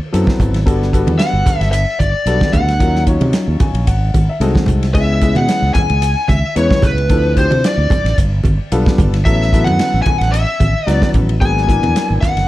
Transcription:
0.12 F#2 F#3 B3 C4 E4 A4, hi-hat pedal, ride
0.27 kick, snare, high conga
0.39 G#1, kick, hi-hat pedal, ride, high conga, low conga
0.54 snare, ride
0.66 G1 G3 B3 D4 F#4 A4, kick, hi-hat pedal, ride
0.82 snare
0.93 G3 B3 D4 F#4 A4, kick, hi-hat pedal, ride
1.07 E2, ride, high conga
1.19 F#5, snare, hi-hat pedal, ride
1.33 G1
1.46 kick, snare, hi-hat pedal, ride, high conga, low conga
1.61 G1, snare, ride
1.72 E5, hi-hat pedal, ride
1.99 G1 D5, kick, hi-hat pedal, ride, high conga
2.26 B1 G3 B3 D4 F#4 A4, hi-hat pedal, ride
2.41 kick, snare, high conga
2.52 D2 F#5, kick, hi-hat pedal, ride, high conga, low conga
2.68 snare, ride
2.80 D#2 F#3 C#4 D#4 F4 A#4, kick, hi-hat pedal, ride
2.96 snare
3.07 F#3 C#4 D#4 F4 C#5, kick, hi-hat pedal, ride
3.21 C3, ride, high conga
3.33 snare, hi-hat pedal, ride
3.48 D#2
3.60 G#5, muted fretless electric bass stroke, kick, hi-hat pedal, ride, high conga, low conga
3.74 A#1, ride
3.87 G#1 F#5, kick, hi-hat pedal, ride
4.14 G#1, kick, hi-hat pedal, ride, high conga
4.29 E5
4.40 C2 G#3 C4 D#4 F#4 A4 D#5, hi-hat pedal, ride
4.55 kick, snare, high conga
4.66 C2, kick, hi-hat pedal, ride, low conga
4.83 snare, ride
4.94 C#2 G#3 B3 C#4 E4 G#4 E5, kick, hi-hat pedal, ride
5.21 G#3 B3 C#4 E4 G#4, kick, hi-hat pedal, ride
5.35 B2 F#5, ride, high conga
5.49 snare, hi-hat pedal, ride
5.62 C#2
5.74 G#5, kick, hi-hat pedal, ride, high conga, low conga
5.90 C#2, ride
6.02 hi-hat pedal, ride
6.28 C#2 E5, kick, hi-hat pedal, ride, high conga
6.55 E2 G#3 B3 C#4 E4 B4 C#5, hi-hat pedal, ride
6.70 kick, snare, high conga
6.82 C#2 B4, kick, hi-hat pedal, ride, high conga, low conga
6.98 ride
7.09 D2 F3 C4 D4 E4 A4, kick, hi-hat pedal, ride
7.37 F3 C4 D4 E4 G4 C5, kick, hi-hat pedal, ride
7.51 C3, ride, high conga
7.64 D5, snare, hi-hat pedal, ride
7.78 D2
7.90 kick, hi-hat pedal, ride, high conga, low conga
8.04 A1, snare, ride
8.18 G1, kick, hi-hat pedal, ride
8.44 G1, kick, hi-hat pedal, ride, high conga
8.72 B1 G3 B3 D4 F4 A4, hi-hat pedal, ride
8.86 kick, snare, high conga
8.98 G1, kick, hi-hat pedal, ride, high conga, low conga
9.14 snare, ride
9.25 A1 F#3 B3 C#4 E4 A4 E5, kick, hi-hat pedal, ride
9.42 snare
9.53 F#3 B3 C#4 E4 A4, kick, hi-hat pedal, ride
9.64 F#2 F#5, ride, high conga
9.79 snare, hi-hat pedal, ride
9.94 A1
10.02 G#5, kick, hi-hat pedal, ride
10.06 high conga, low conga
10.18 A1 F#5, snare, ride
10.32 E5, hi-hat pedal, ride
10.60 A1, kick, hi-hat pedal, ride, high conga
10.87 C#2 F#3 B3 C#4 E4 F#4 D5, snare, hi-hat pedal, ride
11.02 kick, snare, high conga
11.14 A1, kick, hi-hat pedal, ride, high conga, low conga
11.29 ride
11.40 G#1 F#3 A#3 B3 D4 G#4 G#5, kick, hi-hat pedal, ride
11.58 snare
11.67 F#3 A#3 B3 D4 E4, kick, hi-hat pedal, ride
11.83 E2, ride, high conga
11.96 snare, hi-hat pedal, ride
12.10 G#1
12.21 F#5, kick, snare, hi-hat pedal, ride, high conga, low conga
12.36 F#1, snare, ride

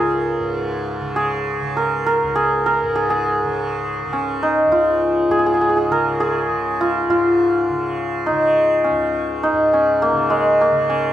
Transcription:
Already playing: C#2 G#2 C#3 A#3 C#4 D#4 F4 G#4 A#4
0.39 G#2
1.01 C#3
1.16 G#4
1.60 C#3
1.77 A#4
2.06 A#4
2.23 C#2
2.35 G#4
2.66 A#4
2.83 G#2
2.96 G#4
3.10 G#4
3.44 C#3
4.04 C#3
4.13 C#4
4.43 D#4
4.67 C#2
4.72 F4
5.28 G#2 G#4
5.39 G#4
5.46 G#4
5.54 G#4
5.61 G#4
5.69 G#4
5.77 G#4
5.90 C#3 A#4
6.20 G#4
6.49 C#3
6.81 F4
7.08 G#2 F4
7.69 C#3
8.26 C#3 D#4
8.84 C#4
8.91 C#2
9.43 D#4
9.52 G#2
9.73 C#4
10.02 A#3
10.12 C#3
10.30 G#3
10.61 A#3
10.72 C#3
10.90 C#4

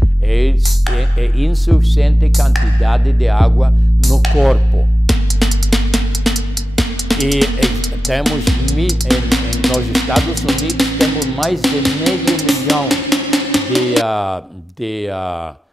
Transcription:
0.02 F1
0.65 open hi-hat
0.87 finger snap
1.71 A1
2.34 open hi-hat
2.56 finger snap
3.40 A1
4.04 open hi-hat
4.25 finger snap
5.09 G1, snare, closed hi-hat
5.30 closed hi-hat
5.42 snare
5.51 closed hi-hat
5.63 closed hi-hat
5.73 snare, closed hi-hat
5.94 snare, closed hi-hat
6.15 closed hi-hat
6.26 snare
6.36 closed hi-hat
6.57 closed hi-hat
6.78 F1, snare, closed hi-hat
6.99 closed hi-hat
7.11 snare
7.20 closed hi-hat
7.32 closed hi-hat
7.41 snare, closed hi-hat
7.63 snare, closed hi-hat
7.84 closed hi-hat
8.05 closed hi-hat
8.26 snare, closed hi-hat
8.47 A1, snare, closed hi-hat
8.68 closed hi-hat
8.89 closed hi-hat
9.01 closed hi-hat
9.11 snare, closed hi-hat
9.32 snare, closed hi-hat
9.53 closed hi-hat
9.64 snare
9.74 closed hi-hat
9.95 snare, closed hi-hat
10.16 A1, snare, closed hi-hat
10.37 closed hi-hat
10.49 snare
10.58 closed hi-hat
10.70 closed hi-hat
10.80 snare, closed hi-hat
11.01 snare, closed hi-hat
11.22 closed hi-hat
11.43 closed hi-hat
11.64 snare, closed hi-hat
11.85 G1, snare, closed hi-hat
12.06 snare, closed hi-hat
12.27 snare, closed hi-hat
12.39 closed hi-hat
12.49 snare, open hi-hat
12.70 snare, closed hi-hat
12.91 snare, closed hi-hat
13.12 snare, closed hi-hat
13.33 snare, closed hi-hat
13.54 F1, snare, closed hi-hat
13.75 snare, closed hi-hat
13.96 snare, closed hi-hat

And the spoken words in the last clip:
é, é, é insuficiente quantidade de água no corpo. E temos, em, em, nos Estados Unidos, temos mais de meio milhão de, uh, de uh,